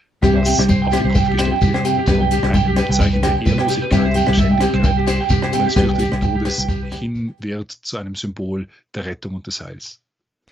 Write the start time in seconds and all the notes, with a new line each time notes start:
0.22 C2 E3 C4 E4 G4, kick, cross-stick, muted conga, low agogo, shekere
0.36 C5
0.45 C4 E4 G4 G5, closed hi-hat, shekere
0.58 C2 G4, cross-stick, low agogo
0.69 C5, kick, high conga, shekere
0.82 G5
0.92 C4 E4 G4, cross-stick, closed hi-hat, muted conga, low agogo, shekere
1.04 C2 C5
1.15 G5, kick, muted conga, high conga, shekere
1.28 G4
1.38 C4 E4 G4 C5, cross-stick, closed hi-hat, low agogo, shekere
1.52 G5
1.61 C3 G4, kick, high conga, shekere
1.74 C5, cross-stick, low agogo
1.85 C4 E4 G4 G5, closed hi-hat, shekere
1.97 G4
2.07 C2 B3 D4 G4 B4, kick, cross-stick, low agogo, shekere
2.21 G5
2.31 D4 G4, closed hi-hat, shekere
2.43 C2, cross-stick, low agogo
2.54 G5, kick, high conga, shekere
2.68 G4
2.76 D4 G4 B4, cross-stick, closed hi-hat, low agogo, shekere
2.89 C2 G5
3.00 muted clean electric guitar stroke, kick, muted conga, low conga, shekere
3.13 B4
3.23 D4 G4 G5, cross-stick, closed hi-hat, muted conga, low conga, low agogo, shekere
3.45 C3 B4, kick, high conga, shekere
3.58 G5, cross-stick, low agogo
3.68 D4 G4, closed hi-hat, shekere
3.82 B4
3.91 C2 E3 C4 E4 G4, kick, cross-stick, low agogo, shekere
4.06 C5
4.14 C4 E4 G4 G5, closed hi-hat, shekere
4.27 C2 G4, cross-stick, low agogo
4.37 E5, kick, high conga, shekere
4.51 G5
4.61 C4 G4, cross-stick, closed hi-hat, low agogo, shekere
4.73 C2 C5
4.83 G5, kick, muted conga, high conga, shekere
4.97 G4
5.06 G4 C5, muted nylon-string guitar stroke, cross-stick, closed hi-hat, muted conga, low agogo, shekere
5.21 G5
5.29 C3 G4, kick, high conga, shekere
5.42 C5, cross-stick, low agogo
5.52 C4 E4 G4 G5, closed hi-hat, shekere
5.66 G4
5.75 C2 B3 D4 G4 B4, kick, cross-stick, low agogo, shekere
5.89 G5
5.99 D4 G4, closed hi-hat, shekere
6.12 C2, cross-stick, low agogo
6.22 G5, kick, high conga, shekere
6.36 G4
6.45 D4 G4 B4, cross-stick, closed hi-hat, muted conga, low agogo, shekere
6.58 C2 G5
6.69 G4, kick, muted conga, low conga, shekere
6.83 B4
6.92 D4 G4 G5, cross-stick, closed hi-hat, muted conga, low conga, low agogo, shekere
7.15 C3 B4, kick, high conga, shekere
7.27 G5, cross-stick, low agogo
7.38 D4 G4, closed hi-hat, shekere
7.50 B4, kick